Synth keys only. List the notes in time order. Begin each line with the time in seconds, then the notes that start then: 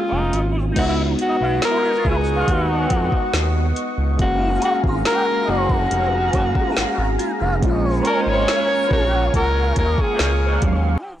Already playing: G#3 A#3 C#4 F4
0.74 G#3 B3
0.78 D#4 F#4
4.17 G#3 A#3
4.21 C#4 F5
6.33 G#3 A#3 C#4 F5
7.60 G#3 A#3
7.64 C#4 F4
10.60 F3 G#3
10.64 F#3 C#4 F5